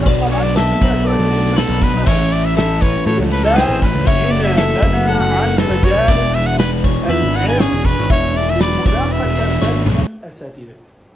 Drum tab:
CC |----------------|x---------------|----------------|x---------------|
HH |o-o-o-o-o-o-o-o-|--o-o-o-o-o-o-o-|o-o-o-o-o-o-o-o-|--o-o-o-o-o-o-o-|
SD |----o------oo---|----o-o----oo---|----o------oo---|----o-o----oo---|
T2 |----------------|----------------|----------------|----------------|
FT |----------------|----------------|----------------|----------------|
BD |o-----o-------o-|o-----o-------o-|o-----o-------o-|o-----o-------o-|

CC |----------------|
HH |o-o-o-o-o-o-----|
SD |----o------oo---|
T2 |--------------o-|
FT |---------------o|
BD |o-----o---------|